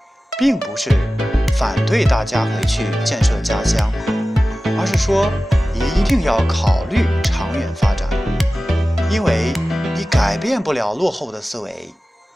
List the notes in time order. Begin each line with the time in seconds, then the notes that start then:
0.32 E5
0.61 D5
0.90 A1 E3 A3 C#4 E4 G4 C#5, kick
1.04 muted clean electric guitar stroke
1.19 E3 A3 C#4 E4 G4 B4
1.33 A1 E3 A3 C#4 G4
1.48 C#5, finger snap, kick
1.62 A3 C#4 E4 G4, muted clean electric guitar stroke
1.76 A2 E3 A3 C#4 G4 C#5
1.91 muted clean electric guitar stroke
2.05 A3 C#4 E4 A4 E5, muted clean electric guitar stroke, kick
2.20 muted clean electric guitar stroke
2.34 A2 E3 A3 C#4 E4 G4
2.49 E3 A3 C#4 G4
2.63 A2 E5, finger snap, muted clean electric guitar stroke, kick
2.77 E3 A3 C#4 E4 G4
2.92 E3 A3 C#4 G4 D5
3.06 muted clean electric guitar stroke
3.21 A1 E3 A3 C#4 E4 G4, kick
3.35 muted clean electric guitar stroke
3.50 E3 A3 C#4 E4 G4 C#5
3.64 A1 E3 A3 C#4 G4
3.78 finger snap, muted clean electric guitar stroke, kick
3.93 A3 C#4 E4 G4, muted clean electric guitar stroke
4.07 A2 E3 A3 C#4 G4 B4
4.22 muted clean electric guitar stroke
4.36 A3 C#4 E4 G4 A4, muted clean electric guitar stroke, kick
4.51 muted clean electric guitar stroke
4.65 A2 E3 A3 C#4 E4 G4
4.79 E3 A3 C#4 G4
4.94 F#1 E5, finger snap, kick
5.08 A3 C#4 E4 G4, muted clean electric guitar stroke
5.23 E3 A3 C#4 G4 D5
5.37 muted clean electric guitar stroke
5.51 E1 G3 B3 E4 G4 C#5, kick
5.66 muted clean electric guitar stroke
5.80 G3 B3 E4 F#4 G4 B4
5.95 E1 G3 B3 E4 G4
6.09 C#5, finger snap, kick
6.23 G3 B3 E4 A4, muted clean electric guitar stroke
6.38 E2 G3 B3 E4 G4 C#5
6.52 muted clean electric guitar stroke
6.66 G3 B3 E4 F#4 E5, muted clean electric guitar stroke, kick
6.81 muted clean electric guitar stroke
6.95 E2 G3 B3 E4 G4
7.10 G3 B3 E4 G4
7.25 E2 E5, finger snap, kick
7.39 G3 B3 E4 G4
7.53 D5, muted clean electric guitar stroke
7.68 muted clean electric guitar stroke
7.82 E1 G3 B3 E4 G4 C#5, kick
7.97 muted clean electric guitar stroke
8.11 G3 B3 E4 F#4 G4 B4
8.25 E1 G3 B3 E4 G4
8.40 C#5, finger snap, kick
8.54 G3 B3 E4 G4, muted clean electric guitar stroke
8.69 E2 G3 B3 E4 G4 D5
8.83 muted clean electric guitar stroke
8.98 G3 B3 E4 G4 E5, muted clean electric guitar stroke
9.12 muted clean electric guitar stroke
9.26 E2 G3 B3 E4 F#4 G4
9.41 G3 B3 E4 G4
9.55 E2, finger snap
9.70 G3 B3 E4 G4, muted clean electric guitar stroke
9.84 G3 B3 E4 G4
9.99 muted clean electric guitar stroke
10.13 E2 G3 B3 E4 G4 E5, kick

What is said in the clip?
并不是反对大家回去建设家乡，而是说一定要考虑长远发展，因为你改变不了落后的思维，